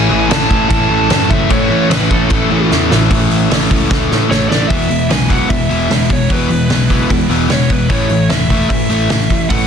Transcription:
Already playing: distorted electric guitar A2 E3 A3 C#4 E4, overdriven electric guitar E3, lead electric guitar G#5
0.10 picked electric bass A1, distorted electric guitar A2 E3 A3 C#4 E4
0.29 picked electric bass A1, distorted electric guitar A2 E3 A3 C#4 E4, lead electric guitar A5, snare, crash
0.50 picked electric bass A1, distorted electric guitar A2 E3 A3 C#4 E4, kick
0.69 picked electric bass A1, distorted electric guitar A2 E3 A3 C#4 E4, lead electric guitar A5, kick, crash
0.89 picked electric bass A1, distorted electric guitar A2 E3 A3 C#4 E4
1.10 picked electric bass F#2, distorted electric guitar A2 E3 A3 C#4 E4, snare, crash
1.29 picked electric bass F#1, distorted electric guitar A2 E3 A3 C#4 E4, lead electric guitar E5, kick
1.49 picked electric bass A1, distorted electric guitar A2 E3 A3 C#4 E4, lead electric guitar C#5, kick, crash
1.69 picked electric bass A1, distorted electric guitar A2 E3 A3 C#4 E4
1.89 picked electric bass A1, distorted electric guitar A2 E3 A3 C#4 E4, lead electric guitar B4, snare, crash
2.10 picked electric bass A1, distorted electric guitar A2 E3 A3 C#4 E4, lead electric guitar A4, kick
2.30 picked electric bass A1, distorted electric guitar A2 E3 A3 C#4 E4, kick, crash
2.50 picked electric bass A1, distorted electric guitar A2 E3 A3 C#4 E4
2.70 picked electric bass E2, distorted electric guitar A2 E3 A3 C#4 E4, snare
2.90 picked electric bass A1, distorted electric guitar A2 E3 A3 C#4 E4, snare
3.11 picked electric bass A1, distorted electric guitar A2 E3 A3 C#4 E4, kick, open hi-hat
3.31 picked electric bass A1, open hi-hat
3.51 picked electric bass A1, distorted electric guitar A2 E3 A3 C#4 E4, snare, open hi-hat
3.70 picked electric bass C#2, distorted electric guitar A2 E3 A3 C#4 E4, kick, open hi-hat
3.90 picked electric bass C#2, distorted electric guitar A2 E3 A3 C#4 E4, kick, snare
4.12 picked electric bass A2, snare
4.30 picked electric bass A1, distorted electric guitar A2 E3 A3 C#4 E4, lead electric guitar C#5, snare
4.49 picked electric bass A1, distorted electric guitar A2 E3 A3 C#4 E4, lead electric guitar D5, snare
4.68 picked electric bass E1, overdriven electric guitar E2 B2, distorted electric guitar E3 G#3 B3 E4, lead electric guitar E5, kick, open hi-hat
4.89 picked electric bass E1, overdriven electric guitar E2 B2, distorted electric guitar E3 G#3, open hi-hat
5.09 picked electric bass B1, overdriven electric guitar E2 B2, distorted electric guitar E3 G#3 B3 E4, lead electric guitar G#5, snare, open hi-hat
5.28 overdriven electric guitar E2 B2, distorted electric guitar E3 G#3 B3 E4, lead electric guitar F#5, kick, open hi-hat
5.49 overdriven electric guitar E2 B2, picked electric bass E2, distorted electric guitar E3 G#3 B3 E4, lead electric guitar E5, kick, open hi-hat
5.69 picked electric bass E1, overdriven electric guitar E2 B2, distorted electric guitar E3 G#3 B3, open hi-hat
5.89 picked electric bass E1, overdriven electric guitar E2 B2, distorted electric guitar E3 G#3 B3 E4, snare, open hi-hat
6.09 picked electric bass E1, overdriven electric guitar E2 B2, distorted electric guitar E3 G#3 B3 E4, lead electric guitar C#5, kick, open hi-hat
6.29 picked electric bass E1, overdriven electric guitar E2 B2, distorted electric guitar E3 G#3 B3 E4, lead electric guitar B4, kick, open hi-hat
6.50 picked electric bass E1, overdriven electric guitar E2 B2, distorted electric guitar E3 G#3, open hi-hat
6.69 picked electric bass B1, overdriven electric guitar E2 B2, distorted electric guitar E3 G#3 B3 E4, snare, open hi-hat
6.89 overdriven electric guitar E2 B2, distorted electric guitar E3 G#3 B3 E4, kick, open hi-hat
7.09 picked electric bass E2, overdriven electric guitar E2 B2, distorted electric guitar E3 G#3 B3 E4, kick, open hi-hat
7.29 picked electric bass E1, overdriven electric guitar E2 B2, distorted electric guitar E3 G#3 B3, open hi-hat
7.49 picked electric bass E1, overdriven electric guitar E2 B2, distorted electric guitar E3 G#3 B3 E4, lead electric guitar C#5, snare, open hi-hat
7.69 picked electric bass E1, overdriven electric guitar E2 B2, distorted electric guitar E3 G#3 B3 E4, lead electric guitar B4, kick, open hi-hat
7.89 picked electric bass A1, distorted electric guitar A2 E3 A3 C#4 E4, lead electric guitar C#5, kick, open hi-hat
8.09 picked electric bass A1, distorted electric guitar A2 E3, open hi-hat
8.29 picked electric bass E1, distorted electric guitar A2 E3 A3 C#4 E4, lead electric guitar E5, snare, open hi-hat
8.50 distorted electric guitar A2 E3 A3 C#4 E4, kick, open hi-hat
8.69 picked electric bass A2, distorted electric guitar A2 E3 A3 C#4 E4, lead electric guitar E5, kick, open hi-hat
8.89 picked electric bass A1, distorted electric guitar A2 E3 A3, open hi-hat
9.10 picked electric bass A1, distorted electric guitar A2 E3 A3 C#4 E4, snare, open hi-hat
9.29 picked electric bass A1, distorted electric guitar A2 E3 A3 C#4 E4, kick, open hi-hat
9.49 picked electric bass A1, distorted electric guitar A2 E3 A3 C#4 E4, lead electric guitar F#5, kick, open hi-hat

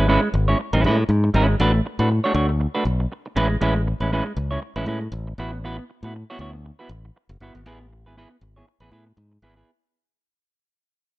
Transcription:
Already playing: fingered electric bass G#1
0.08 clean electric guitar G#3 C#4 E4 B4
0.23 muted clean electric guitar stroke
0.34 fingered electric bass G#1, muted clean electric guitar stroke
0.48 clean electric guitar G#3 C#4 E4 C#5
0.59 muted clean electric guitar stroke
0.73 fingered electric bass A1, clean electric guitar G#3 C#4 E4 B4
0.84 fingered electric bass A2, clean electric guitar G#3 C#4 E4 B4
0.98 muted clean electric guitar stroke
1.09 fingered electric bass G#2, muted clean electric guitar stroke
1.24 muted clean electric guitar stroke
1.34 fingered electric bass G#1, clean electric guitar G#3 C#4 E4 B4
1.48 muted clean electric guitar stroke
1.60 fingered electric bass A1, clean electric guitar A3 D4 F#4 B4
1.74 muted clean electric guitar stroke
1.86 muted clean electric guitar stroke
1.99 fingered electric bass A2, clean electric guitar A3 D4 F#4 B4
2.12 muted clean electric guitar stroke
2.24 clean electric guitar A3 D4 F#4 C#5
2.34 fingered electric bass D2, clean electric guitar D4 F#4 C#5
2.49 muted clean electric guitar stroke
2.60 muted clean electric guitar stroke
2.75 clean electric guitar A3 D4 F#4 B4
2.85 fingered electric bass B1, muted clean electric guitar stroke
3.00 muted clean electric guitar stroke
3.12 muted clean electric guitar stroke
3.26 muted clean electric guitar stroke
3.36 fingered electric bass A1, clean electric guitar G#3 C#4 E4 B4
3.50 muted clean electric guitar stroke
3.61 fingered electric bass A1, clean electric guitar G#3 C#4 E4 B4
3.76 muted clean electric guitar stroke
3.87 muted clean electric guitar stroke
4.00 fingered electric bass A1, clean electric guitar G#3 C#4 E4 B4
4.12 clean electric guitar G#3 C#4 E4 B4
4.26 muted clean electric guitar stroke
4.37 fingered electric bass C#2, muted clean electric guitar stroke
4.51 clean electric guitar G#3 C#4 E4 C#5
4.63 muted clean electric guitar stroke
4.76 fingered electric bass A1, clean electric guitar G#3 C#4 E4 B4
4.86 fingered electric bass A2, clean electric guitar G#3 C#4 E4 B4
5.01 muted clean electric guitar stroke
5.12 fingered electric bass A1, muted clean electric guitar stroke
5.27 muted clean electric guitar stroke
5.38 fingered electric bass A1, clean electric guitar B3 E4 F#4 B4
5.53 muted clean electric guitar stroke
5.64 clean electric guitar B3 E4 F#4 B4
5.79 muted clean electric guitar stroke
5.90 muted clean electric guitar stroke
6.03 fingered electric bass A2, clean electric guitar B3 E4 F#4 B4
6.15 muted clean electric guitar stroke
6.30 clean electric guitar B3 E4 F#4 C#5
6.39 fingered electric bass D2, clean electric guitar B3 E4 F#4 C#5
6.53 muted clean electric guitar stroke
6.65 muted clean electric guitar stroke
6.79 clean electric guitar B3 E4 F#4 B4
6.89 fingered electric bass A1
7.05 muted clean electric guitar stroke
7.16 muted clean electric guitar stroke
7.29 fingered electric bass F#1, muted clean electric guitar stroke
7.40 fingered electric bass G1, clean electric guitar B3 E4 F#4 B4
7.55 fingered electric bass G#1, muted clean electric guitar stroke
7.66 fingered electric bass A1, clean electric guitar B3 E4 G#4 B4
7.81 muted clean electric guitar stroke
7.93 muted clean electric guitar stroke
8.06 fingered electric bass G#1, clean electric guitar B3 E4 G#4 B4
8.17 clean electric guitar B3 E4 G#4 B4
8.31 muted clean electric guitar stroke
8.41 fingered electric bass G#1, muted clean electric guitar stroke
8.56 clean electric guitar B3 E4 G#4 C#5
8.80 fingered electric bass A1, clean electric guitar B3 E4 G#4 B4
8.91 fingered electric bass A2, clean electric guitar B3 E4 G#4 B4
9.06 muted clean electric guitar stroke
9.17 fingered electric bass G#2, muted clean electric guitar stroke
9.32 muted clean electric guitar stroke
9.42 fingered electric bass G#1, clean electric guitar B3 E4 G#4 B4
9.56 clean electric guitar B3 E4 G#4 B4

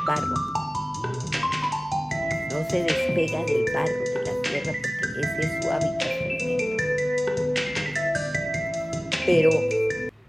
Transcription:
Already playing: 808-style bass A1
0.07 synth bell E6
0.16 808-style bass E2, kick, closed hi-hat
0.36 808-style bass A1, synth bell D6, kick, closed hi-hat
0.55 808-style bass G1, synth bell A5, kick, closed hi-hat
0.75 808-style bass G1, synth bell B5, kick, closed hi-hat
0.94 808-style bass B2, closed hi-hat
1.04 cross-stick
1.14 closed hi-hat
1.20 808-style bass G1, kick, closed hi-hat
1.27 closed hi-hat
1.33 clap, closed hi-hat
1.43 808-style bass G2, synth bell C6
1.53 808-style bass G1, kick, clap, closed hi-hat
1.63 synth bell B5, clap
1.72 synth bell A5, closed hi-hat
1.92 808-style bass G1, synth bell G5, kick, closed hi-hat
2.11 808-style bass A1, soft synth lead E5, synth bell B6, kick, closed hi-hat
2.31 808-style bass A1, synth bell C7, kick, closed hi-hat
2.50 closed hi-hat
2.70 808-style bass A1, kick, closed hi-hat
2.89 808-style bass E2, soft synth lead C5, clap, closed hi-hat
2.99 synth bell D7
3.09 808-style bass A2, kick
3.18 synth bell E7
3.28 soft synth lead B4, closed hi-hat
3.47 soft synth lead A4, synth bell D7, closed hi-hat
3.67 808-style bass E1, soft synth lead B4, synth bell A6, kick, closed hi-hat
3.86 synth bell B6, closed hi-hat
4.06 closed hi-hat
4.16 cross-stick
4.25 808-style bass E1, soft synth lead B4, kick, closed hi-hat
4.45 808-style bass B1, clap, closed hi-hat
4.55 synth bell C7
4.64 808-style bass E1, kick, closed hi-hat
4.74 synth bell B6
4.84 synth bell A6, closed hi-hat
4.94 808-style bass B1
5.03 808-style bass E1, synth bell G6, kick, closed hi-hat
5.23 808-style bass A1, soft synth lead E5, synth bell B6, kick, closed hi-hat
5.42 808-style bass A1, synth bell C7, kick, closed hi-hat
5.62 closed hi-hat
5.81 808-style bass A1, kick, closed hi-hat
6.01 soft synth lead C5, clap, closed hi-hat
6.11 synth bell D7
6.20 808-style bass A1, kick
6.30 synth bell E7
6.40 soft synth lead B4, closed hi-hat
6.49 808-style bass B1
6.59 soft synth lead A4, synth bell D7, closed hi-hat
6.79 808-style bass G1, soft synth lead B4, synth bell A6, kick, closed hi-hat
6.98 synth bell B6, closed hi-hat
7.18 closed hi-hat
7.27 cross-stick
7.37 808-style bass G1, soft synth lead B4, kick, closed hi-hat
7.57 808-style bass D2, clap, closed hi-hat
7.66 808-style bass G1, synth bell C7
7.76 808-style bass G1, kick, cross-stick, clap, closed hi-hat
7.86 synth bell B6
7.95 soft synth lead E5, synth bell A6, closed hi-hat
8.15 808-style bass G1, soft synth lead D5, synth bell G6, kick, open hi-hat
8.35 808-style bass A1, soft synth lead E5, synth bell B6, kick, closed hi-hat
8.54 808-style bass A1, synth bell C7, kick, closed hi-hat
8.74 closed hi-hat
8.93 808-style bass A1, kick, closed hi-hat
9.12 808-style bass E2, soft synth lead C5, clap, closed hi-hat
9.22 synth bell D7
9.32 808-style bass A2, kick
9.42 synth bell E7
9.51 soft synth lead B4, closed hi-hat
9.71 soft synth lead A4, synth bell D7, closed hi-hat
9.90 808-style bass E1, soft synth lead B4, synth bell A6, kick, closed hi-hat

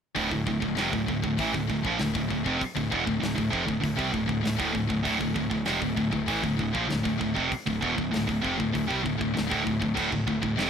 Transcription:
0.15 picked electric bass D1, distorted electric guitar D2 A2, kick, open hi-hat
0.31 picked electric bass D1, distorted electric guitar D2 A2, kick
0.46 picked electric bass D1, distorted electric guitar D2 A2, kick
0.60 picked electric bass D1, distorted electric guitar D2 A2, kick
0.75 picked electric bass F1, distorted electric guitar F2 C3, snare, open hi-hat
0.91 picked electric bass D1, distorted electric guitar D2 A2, kick
1.06 picked electric bass D1, distorted electric guitar D2 A2, kick
1.22 picked electric bass D1, distorted electric guitar D2 A2, kick
1.37 picked electric bass A1, distorted electric guitar A2 E3, kick, open hi-hat
1.53 picked electric bass D1, distorted electric guitar D2 A2, kick
1.67 picked electric bass D1, distorted electric guitar D2 A2, kick
1.83 picked electric bass A#1, distorted electric guitar A#2 F3, kick
1.98 picked electric bass D1, distorted electric guitar D2 A2, snare, open hi-hat
2.13 picked electric bass D1, distorted electric guitar D2 A2, kick
2.28 picked electric bass D1, distorted electric guitar D2 A2, kick
2.44 picked electric bass F1, distorted electric guitar F2 C3, kick
2.60 muted distorted electric guitar stroke, kick, open hi-hat
2.75 picked electric bass D1, distorted electric guitar D2 A2, kick
2.90 picked electric bass E1, distorted electric guitar E2 B2, kick
3.06 picked electric bass D1, distorted electric guitar D2 A2, kick
3.21 picked electric bass D1, distorted electric guitar D2 A2, snare, open hi-hat
3.36 picked electric bass D1, distorted electric guitar D2 A2, kick
3.51 picked electric bass F1, distorted electric guitar F2 C3, kick
3.66 picked electric bass D1, distorted electric guitar D2 A2, kick
3.81 picked electric bass D1, distorted electric guitar D2 A2, kick, open hi-hat
3.96 picked electric bass C2, distorted electric guitar C3 G3, kick
4.12 picked electric bass D1, distorted electric guitar D2 A2, kick
4.26 picked electric bass D1, distorted electric guitar D2 A2, kick
4.41 distorted electric guitar D2 A2
4.45 picked electric bass D1, snare, open hi-hat
4.57 picked electric bass D1, distorted electric guitar D2 A2, kick
4.72 picked electric bass D1, distorted electric guitar D2 A2, kick
4.87 picked electric bass D1, distorted electric guitar D2 A2, kick
5.05 picked electric bass D1, distorted electric guitar D2 A2, kick, open hi-hat
5.20 picked electric bass D1, distorted electric guitar D2 A2, kick
5.35 picked electric bass D1, distorted electric guitar D2 A2, kick
5.51 picked electric bass D1, distorted electric guitar D2 A2, kick
5.65 picked electric bass F1, distorted electric guitar F2 C3, snare, open hi-hat
5.81 picked electric bass D1, distorted electric guitar D2 A2, kick
5.96 picked electric bass D1, distorted electric guitar D2 A2, kick
6.11 picked electric bass D1, distorted electric guitar D2 A2, kick
6.26 picked electric bass A1, distorted electric guitar A2 E3, kick, open hi-hat
6.42 picked electric bass D1, distorted electric guitar D2 A2, kick
6.57 picked electric bass D1, distorted electric guitar D2 A2, kick
6.73 picked electric bass A#1, distorted electric guitar A#2 F3, kick
6.87 distorted electric guitar D2 A2, snare, open hi-hat
6.92 picked electric bass D1
7.03 picked electric bass D1, distorted electric guitar D2 A2, kick
7.18 picked electric bass D1, distorted electric guitar D2 A2, kick
7.34 picked electric bass F1, distorted electric guitar F2 C3, kick
7.50 muted distorted electric guitar stroke, muted picked electric bass stroke, kick, open hi-hat
7.66 picked electric bass D1, distorted electric guitar D2 A2, kick
7.82 picked electric bass E1, distorted electric guitar E2 B2, kick
7.96 picked electric bass D1, distorted electric guitar D2 A2, kick
8.12 picked electric bass D1, distorted electric guitar D2 A2, snare, open hi-hat
8.27 picked electric bass D1, distorted electric guitar D2 A2, kick
8.42 picked electric bass F1, distorted electric guitar F2 C3, kick
8.58 picked electric bass D1, distorted electric guitar D2 A2, kick
8.73 picked electric bass D1, distorted electric guitar D2 A2, kick, open hi-hat
8.88 picked electric bass C2, distorted electric guitar C3 G3, kick
9.03 picked electric bass D1, distorted electric guitar D2 A2, kick
9.18 distorted electric guitar D2 A2, kick
9.22 picked electric bass D1
9.33 picked electric bass D1, distorted electric guitar D2 A2, snare, open hi-hat
9.47 distorted electric guitar D2 A2
9.51 picked electric bass D1, kick
9.63 picked electric bass D1, distorted electric guitar D2 A2, kick
9.79 picked electric bass D1, distorted electric guitar D2 A2, kick
9.94 picked electric bass D1, distorted electric guitar D2 A2, kick, crash
10.11 picked electric bass D1, distorted electric guitar D2 A2, kick
10.27 picked electric bass D1, distorted electric guitar D2 A2, kick
10.42 picked electric bass D1, distorted electric guitar D2 A2, kick
10.56 picked electric bass F1, distorted electric guitar F2 C3, snare, open hi-hat

